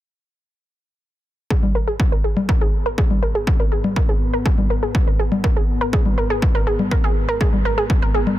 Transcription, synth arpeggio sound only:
1.50 1.62 G#4 medium
1.75 1.81 A#4 medium
1.88 1.99 G#4 medium
2.12 2.18 A#4 medium
2.24 2.36 G#4 medium
2.49 2.54 A#4 medium
2.61 2.73 G#4 medium
2.86 2.91 A#4 medium
2.98 3.10 G#4 medium
3.23 3.28 A#4 medium
3.35 3.47 G#4 medium
3.60 3.65 A#4 medium
3.72 3.84 G#4 medium
3.96 4.02 A#4 medium
4.09 4.20 G#4 medium
4.33 4.39 A#4 medium
4.46 4.57 G#4 medium
4.70 4.76 A#4 medium
4.83 4.94 G#4 medium
5.07 5.13 A#4 medium
5.19 5.31 G#4 medium
5.44 5.50 A#4 medium
5.56 5.68 G#4 medium
5.81 5.86 A#4 medium
5.93 6.05 G#4 medium
6.18 6.23 A#4 medium
6.30 6.42 G#4 medium
6.55 6.60 A#4 medium
6.67 6.79 G#4 medium
6.91 6.97 A#4 medium
7.04 7.15 G#4 medium
7.29 7.34 A#4 medium
7.41 7.53 G#4 medium
7.65 7.71 A#4 medium
7.78 7.89 G#4 medium
8.02 8.08 A#4 medium
8.14 8.26 G#4 medium

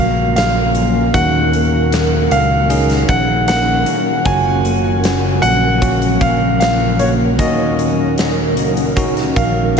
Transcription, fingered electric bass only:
0.00 1.10 A#1 medium
1.14 2.27 D#2 loud
2.31 3.05 C#2 medium
3.09 3.83 A#1 loud
4.25 5.38 F#1 loud
5.43 6.17 A#1 medium
6.21 7.39 A#1 medium
7.39 8.56 D#2 loud
8.56 9.32 C#2 medium
9.37 9.79 A#1 medium

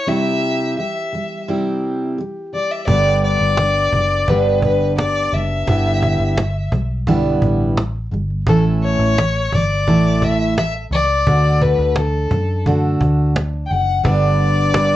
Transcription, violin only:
0.08 0.78 E5 medium
0.80 1.44 E5 medium
2.54 2.73 D5 medium
2.72 2.87 E5 medium
2.88 3.20 D5 medium
3.24 4.30 D5 loud
4.29 4.63 B4 medium
4.64 4.96 B4 medium
4.99 5.35 D5 medium
5.34 6.73 E5 medium
8.49 8.64 A4 medium
8.83 9.57 C#5 loud
9.55 10.25 D5 medium
10.24 10.58 E5 medium
10.58 10.73 E5 loud
10.93 11.63 D5 medium
11.61 12.00 B4 medium
11.98 12.67 A4 medium
13.66 13.72 G5 medium
13.71 14.06 F#5 medium
14.07 14.96 D5 medium

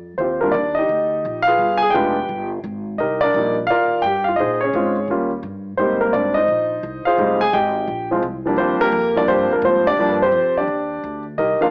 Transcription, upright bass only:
0.00 0.17 F2 medium
0.18 0.52 D#2 medium
0.54 0.87 D#2 medium
0.89 1.22 D2 medium
1.25 1.58 A#1 medium
1.58 1.92 G1 medium
1.95 2.28 F1 medium
2.29 2.63 G1 medium
2.64 2.97 G#1 medium
2.99 3.32 C2 medium
3.34 3.68 A#1 medium
3.69 4.03 D#2 medium
4.04 4.37 G2 medium
4.39 4.73 A#2 medium
4.73 5.07 G#2 medium
5.08 5.42 D#2 medium
5.43 5.77 G2 medium
5.78 6.12 G#2 medium
6.14 6.47 G#1 medium
6.48 6.82 A#1 medium
6.83 7.04 C2 medium
7.07 muted upright bass stroke soft
7.18 7.52 F1 medium
7.53 7.87 G#1 medium
7.87 8.22 A#1 medium
8.23 8.56 C2 medium
8.56 8.78 D#2 medium
8.80 muted upright bass stroke soft
8.92 9.26 F2 medium
9.27 9.49 G2 medium
9.50 muted upright bass stroke soft
9.62 9.96 G#2 medium
9.97 10.31 G2 medium
10.32 10.66 F2 medium
10.67 11.01 D#2 medium
11.03 11.37 D2 medium
11.38 11.59 C2 medium
11.61 muted upright bass stroke soft

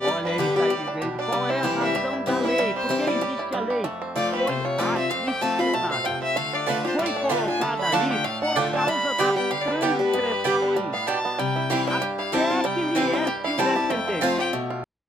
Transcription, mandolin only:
6.66 6.77 A3 loud
6.66 6.77 F4 medium
6.66 6.77 D5 loud
6.66 6.77 A5 medium
7.29 7.40 A3 medium
7.29 7.40 F4 loud
7.29 7.40 D5 loud
7.29 7.40 A5 loud
7.92 8.03 A3 loud
7.92 8.03 F4 loud
7.92 8.03 D5 medium
7.92 8.03 A5 loud
8.55 8.66 A3 medium
8.55 8.66 F4 loud
8.55 8.66 D5 loud
8.55 8.66 A5 loud
9.19 9.29 B3 medium
9.19 9.29 G4 loud
9.19 9.29 D5 medium
9.19 9.29 G5 loud
9.82 9.92 B3 medium
9.82 9.92 G4 medium
9.82 9.92 D5 medium
9.82 9.92 G5 loud
10.44 10.54 B3 loud
10.44 10.55 G4 medium
10.44 10.55 D5 medium
10.44 10.55 G5 loud
11.07 11.17 B3 medium
11.07 11.17 G4 loud
11.07 11.18 D5 medium
11.07 11.18 G5 loud
11.70 11.80 C4 medium
11.70 11.80 E4 loud
11.70 11.81 C5 loud
11.70 11.81 G5 loud
12.33 12.43 C4 medium
12.33 12.43 E4 medium
12.33 12.43 C5 loud
12.33 12.43 G5 loud
12.95 13.06 C4 medium
12.95 13.06 E4 medium
12.95 13.06 C5 loud
12.95 13.06 G5 medium
13.58 13.69 C4 loud
13.58 13.69 E4 loud
13.58 13.69 C5 loud
13.58 13.69 G5 loud
14.21 14.31 C4 loud
14.21 14.32 F4 medium
14.21 14.32 C5 loud
14.21 14.32 A5 loud

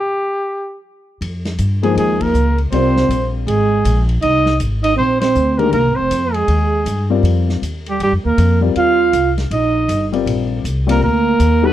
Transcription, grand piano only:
1.83 2.32 F3 medium
1.83 2.32 A#3 medium
1.83 2.32 D#4 medium
1.83 2.32 G#4 medium
1.83 2.32 C5 medium
2.72 3.77 G3 medium
2.72 3.77 C4 medium
2.72 3.78 F4 medium
2.72 3.78 A#4 medium
2.72 3.78 D5 medium
5.58 5.72 D#3 medium
5.58 5.72 G#3 medium
5.58 5.72 D4 medium
5.58 5.72 G4 medium
5.58 5.72 A#4 medium
7.10 7.59 G3 medium
7.10 7.59 C4 medium
7.10 7.59 F4 medium
7.10 7.59 A#4 medium
7.10 7.60 D5 medium
8.61 9.10 G3 medium
8.61 9.10 C4 medium
8.61 9.10 F4 medium
8.61 9.10 A#4 medium
8.61 9.11 D5 medium
10.12 10.61 G3 medium
10.12 10.61 C4 medium
10.12 10.61 F4 medium
10.12 10.62 A#4 medium
10.12 10.62 D5 medium
10.87 11.00 G3 medium
10.87 11.00 C4 medium
10.87 11.00 F4 medium
10.87 11.00 A#4 medium
10.87 11.00 D5 medium
11.62 11.73 G3 medium
11.62 11.73 B3 medium
11.62 11.73 D#4 medium
11.62 11.73 F#4 medium
11.62 11.73 A4 medium

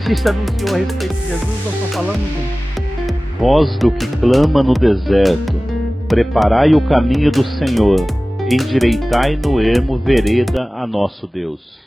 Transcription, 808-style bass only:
0.06 0.46 C2 loud
0.48 0.81 G2 loud
0.80 1.09 D#2 loud
1.10 1.41 G1 loud
1.42 2.12 G2 loud
2.14 2.74 G1 loud
2.77 3.08 G1 loud
3.09 3.31 G1 loud
3.30 3.39 G2 loud
3.39 3.62 G1 loud
3.60 3.80 G2 loud
3.81 4.03 G1 loud
4.02 4.12 D3 loud
4.13 4.35 G2 loud
4.34 4.43 F1 loud
4.44 4.74 C2 loud
4.75 5.45 C2 loud
5.48 5.91 C2 loud
5.89 6.02 G2 loud
6.00 6.10 C2 loud
6.10 6.41 C2 loud
6.42 6.64 C2 loud
6.63 6.72 G2 loud
6.73 7.13 C2 loud
7.14 7.48 G2 loud
7.46 7.75 D#2 loud
7.77 8.08 G1 loud
8.09 8.78 G2 loud
8.81 9.41 G1 loud
9.44 9.74 G1 loud
9.76 9.98 G1 loud
9.96 10.06 G2 loud
10.06 10.28 G1 loud
10.27 10.47 G2 loud
10.48 10.57 G1 loud

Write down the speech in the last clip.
Batista anunciou a respeito de Jesus, nós só falamos uma. Voz do que clama no deserto, preparai o caminho do Senhor, endireitai no ermo vereda a nosso Deus.